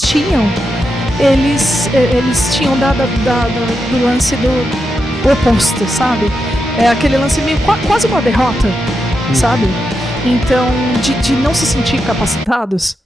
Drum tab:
CC |x-x-x-x-x-x-x-x-|x-x-x-x-x-x-x-x-|x-x-x-x-x-x-x-x-|x-x-x-x-x-x-x-x-|
SD |----o--o----o---|----o--o----o---|----o--o----o---|----o-------o---|
BD |o-o---o-o-o-----|o-o---o-o-o-----|o-o---o-o-o-----|o-o---o-o-o-----|

CC |x-x-x-x-x-x-x-x-|x-x-x-x-x-x-x-x-|
SD |----o-------o---|----o-------o---|
BD |o-o---o-o-o-----|o-o---o-o-o-----|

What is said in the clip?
tinham eles, eles tinham dado da, da, do lance do oposto, sabe? É aquele lance meio quase uma derrota, uhum. sabe? Então, de, de não se sentir capacitados